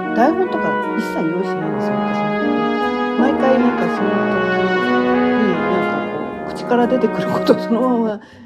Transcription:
Already playing: trumpet F#4, cornet F#4
0.04 trombone A#3, french horn D#4
0.44 trombone G#3, trumpet B4, cornet B4
0.83 trombone F#3, french horn D#4, cornet A#4, trumpet A#4
1.43 trumpet F#4, cornet F#4
1.62 bass trombone D#2, trombone G#3, trumpet G#4, cornet G#4
2.40 trombone A#3, french horn D4
2.80 trombone B3
3.18 bass trombone D#2, trombone A#3, french horn D#4
3.38 trumpet F#4, cornet F#4
3.58 trumpet F4, cornet F4
3.77 trumpet G#4, cornet G#4
3.96 bass trombone B1, trombone G#3, french horn D#4, trumpet F#4, cornet F#4
4.36 trombone F#3
4.75 bass trombone G#1, trombone B3, french horn B3
5.14 trumpet G#4, cornet G#4
5.53 bass trombone A#1, trombone G#3, french horn G#3, cornet F4, trumpet F4
6.35 bass trombone D#2, trombone F#3, trumpet D#4, cornet D#4
7.21 french horn F#3
8.06 french horn F#3

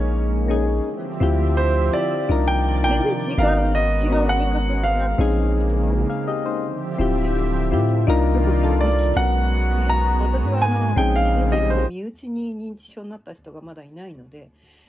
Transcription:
Already playing: 808-style bass A#1, analog synth pad G#3 A#3 C#4, synth keys A#3 C#4 D#4 G#4, grand piano C#5
0.48 synth keys A#3 C#4 D#4 G#4
0.84 analog synth pad D3 F3 C4 G4 E5
1.20 808-style bass D2, synth keys C4 E4 F4 G4
1.57 grand piano C5
1.93 synth keys C4 E4 F4 G4, grand piano D5
2.29 808-style bass C2, analog synth pad C3 D#3 A#3 D5, synth keys D4 D#4 F4 A#4
2.48 grand piano G5
2.83 808-style bass A#1, synth keys D4 D#4 F4 A#4, grand piano G5
3.37 808-style bass G#1, analog synth pad G#3 B3 F#4, synth keys B3 C#4 F#4 A#4, grand piano F5
3.75 grand piano D#5
4.10 synth keys B3 C#4 F#4 A#4
4.29 grand piano F#5
4.83 grand piano F5
5.18 808-style bass A#1, analog synth pad C#3 A#3, synth keys C4 C#4 D#4 G#4
6.10 synth keys G#4 F5
6.28 synth keys G4 D#5
6.46 synth keys D#4 C5
6.63 analog synth pad D3 F3 C4 G4 E5
6.98 808-style bass D1, synth keys C4 E4 F4 G4
7.71 808-style bass A2, synth keys C4 E4 F4 G4
8.07 808-style bass C2, analog synth pad C3 D#3 A#3 F4 D5, synth keys D4 D#4 F4 A#4
8.62 synth keys D4 D#4 F4 A4
8.81 grand piano D5
9.16 808-style bass B1, analog synth pad G#3 B3 F#4, synth keys B3 C#4 F#4 A#4, grand piano F#5
9.89 grand piano A#5
10.43 808-style bass G#2
10.62 grand piano G#5
10.96 808-style bass A#1, analog synth pad C#3 A#3, synth keys C4 C#4 D#4 G#4, grand piano G5
11.16 grand piano F5
11.51 synth keys C4 C#4 D#4 G4, grand piano D#5
11.70 grand piano C5

